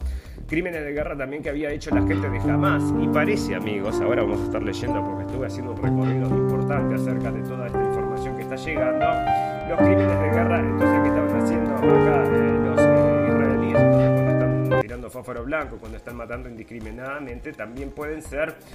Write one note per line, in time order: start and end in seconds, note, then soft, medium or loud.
1.92 5.78 G2 soft
2.44 4.35 D3 soft
2.94 4.83 A#3 soft
3.92 5.79 F4 soft
4.88 5.80 D4 soft
5.83 9.75 C3 soft
6.31 8.21 G3 soft
6.78 8.72 C4 soft
7.74 9.75 G4 soft
8.76 9.76 D#4 soft
8.76 9.00 D#5 soft
9.01 9.25 F5 soft
9.27 9.75 G5 soft
9.78 13.72 G2 soft
9.78 10.85 D5 medium
10.30 11.31 A#3 soft
10.81 12.75 D4 soft
10.81 11.78 C5 medium
11.33 12.29 A#3 soft
11.82 12.77 D3 soft
11.82 11.89 A#4 medium
11.88 11.96 G#4 soft
11.96 12.74 A#4 medium
12.31 13.26 A#3 soft
12.78 13.73 D3 soft
12.78 13.46 D5 medium
13.27 13.74 A#3 soft
13.75 14.81 C3 soft
13.75 14.75 D5 medium
14.27 14.81 D#4 soft
14.71 14.81 G4 soft
14.71 14.81 C5 medium